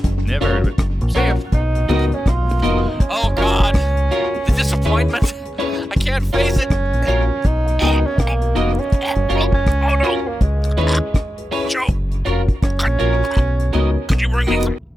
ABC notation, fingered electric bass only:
X:1
M:4/4
L:1/16
Q:"Swing 16ths" 1/4=81
K:F#
V:1 name="Fingered electric bass" clef=bass
F,,,2 E,,, z F,,, A,,, A,,, z B,,,2 C,, z B,,,2 E,,, z | z F,,, F,,,2 C,,2 z2 C,,2 D,, z4 z | F,,,2 E,,, z F,,, A,,, A,,, z B,,,2 C,, z B,,,2 E,,, z | z F,,, F,,,2 C,,2 z2 C,,2 D,, z4 z |
F,,,2 E,,, z F,,, A,,, A,,, z B,,,2 C,, z B,,,2 E,,, z |]